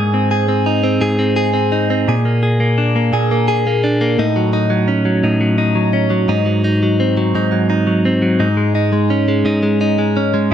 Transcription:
clean electric guitar
Already playing: G#2 G#4
0.14 C4
0.31 G#4
0.48 C4
0.66 D#4
0.83 C4
1.01 G#2 G#4
1.19 C4
1.36 G#4
1.53 C4
1.72 D#4
1.90 C4
2.08 A#2 G#4
2.25 A#3
2.43 G#4
2.60 A#3
2.78 D4
2.96 A#3
3.13 A#2 G#4
3.31 A#3
3.48 G#4
3.67 A#3
3.84 D4
4.01 A#3
4.19 A2 D#4
4.36 F#3
4.53 D#4
4.70 F#3
4.88 C#4
5.05 F#3
5.23 A2 D#4
5.41 F#3
5.58 D#4
5.75 F#3
5.93 C#4
6.10 F#3
6.28 G#2 D#4
6.46 F#3
6.64 D#4
6.83 F#3
7.00 C4
7.17 F#3
7.35 G#2 D#4
7.52 F#3
7.70 D#4
7.87 F#3
8.05 C4
8.22 F#3
8.39 G#2 D#4
8.57 G#3
8.75 D#4
8.93 G#3
9.10 C#4
9.28 G#3
9.45 G#2 D#4
9.63 G#3
9.81 D#4
9.99 G#3
10.17 C#4
10.34 G#3

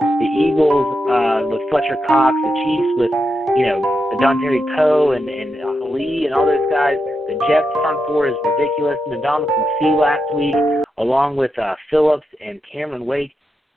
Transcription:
celesta
0.01 D4 G5
0.36 G4
0.70 D5 B5
1.05 G4
1.40 D5
1.74 F5
2.09 D#4 A#5
2.43 C5 G5
2.78 F4
3.12 D5 F5 G#5
3.47 G4 G5
3.83 B4 F5 B5
4.19 C4 C6
4.55 C5
4.91 G4
5.27 C5
5.63 G4
5.99 D#5
6.35 G4 A#4 G5
6.59 A#4
6.82 D5
7.06 C5
7.29 A#4
7.40 F5 D6
7.52 D5
7.75 A#4 D#5 C6
7.98 D5
8.21 A#4
8.44 A#4 D5 A#5
8.68 A#4
8.91 D5
9.14 C5
9.37 A#4
9.48 C5 A5
9.61 D5
9.83 A#4 G5
10.07 D5
10.30 A#4
10.53 D4 A4 F5
10.77 A4

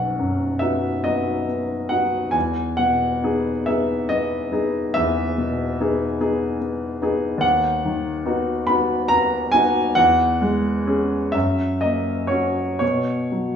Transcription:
grand piano
Already playing: B1 B3 D#4 F#4 F#5 G#5
0.19 F#2
0.59 B3 D#4 F#4 E5
1.04 B3 D#4 F#4 D#5
1.48 B3
1.89 B3 D#4 F#4 F#5
2.31 E2 G#5
2.77 B2 F#5
3.23 B3 D#4 G#4
3.66 B3 D#4 G#4 E5
4.09 B3 D#5
4.52 B3 D#4 G#4
4.94 E2 E5
5.38 B2
5.80 B3 D#4 G#4
6.20 B3 D#4 G#4
6.61 B3
7.02 B3 D#4 G#4
7.38 D#2 F#5
7.85 D#3
8.25 B3 D#4 F#4
8.67 B3 D#4 F#4 B5
9.08 B3 A#5
9.52 B3 D#4 F#4 G#5
9.95 E2 F#5
10.41 G#3
10.87 C#4 G#4
11.32 F#2 E5
11.81 A#3 D#5
12.27 C#4 F#4 C#5
12.79 B2 C#5
13.32 F#3

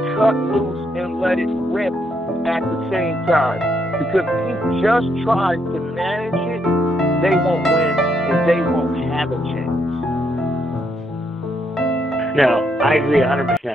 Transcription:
grand piano
Already playing: D3 D4 F4 B4 D5
0.16 C4 D4 F4 A4 B4
0.50 E2 G#4
0.55 B3
1.23 G#3 B3 E4
1.58 G#3 B3 E4
1.94 G#5
2.11 E5
2.28 G#3 B3 E4 D5
2.61 A2 C4 A4
2.94 E3 E5
3.27 A2 F5
3.61 E3 E5
3.93 D5
4.27 C5
4.31 A2
4.61 F2 C4 F4 A4
4.98 C3
5.32 F3
5.65 A3
5.99 A5
6.32 F3 D5
6.64 F2 D4 F4 A4
6.99 D3 E5
7.31 F3 F5
7.65 A3 E5
7.98 D5
8.31 F3 C5
8.65 E2 C4 E4 A4
9.00 C3
9.34 E3
9.67 E2
10.03 B2 G#5
10.38 E3 E5
10.73 A2
11.09 E3
11.43 A3
11.77 C4 E5
12.12 E5
12.46 E4 C5
12.80 A2 F4 A4 D5
13.14 F3 E5
13.48 A2 F5

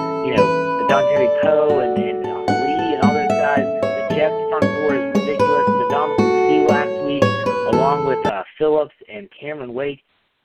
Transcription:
steel-string acoustic guitar
Already playing: E3 C#4 E4 A4
0.36 E3 B4
0.89 D3 D5
1.16 A4
1.43 D4
1.70 F#4
1.96 A3
2.24 A4
2.48 D4 F#5
2.79 A4
3.02 A3 F#5
3.30 E5
3.57 C#4
3.83 C#5
4.10 E3 A4
4.62 C#4 C#5
4.89 C#4
5.15 A3 C#5
5.39 B4
5.67 A3
5.90 A4
6.18 A3 F#4
6.68 A3 C#5
7.22 A2 C#5
7.46 B4
7.73 E3 A4
8.25 E3 A4

